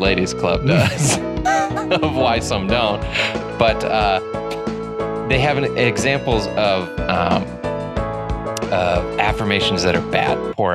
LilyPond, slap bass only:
\new Staff \with { instrumentName = "Slap bass" } { \clef bass \time 4/4 \key a \lydian \tempo 4 = 91 b,,4 b,,8 b,,8. r16 b,,8 b,,8 gis,,8 | a,,4 a,,8 a,,8. r16 a,,8 a,,8 a,,8 | b,,4 b,,8 b,,8. r16 b,,8 b,,8 gis,,8 | a,,4 a,,8 a,,8. r16 a,,8 a,,8 b,,8 | }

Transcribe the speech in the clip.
Ladies Club does of why some don't. But uh, they have an, examples of um, of affirmations that are bad, poor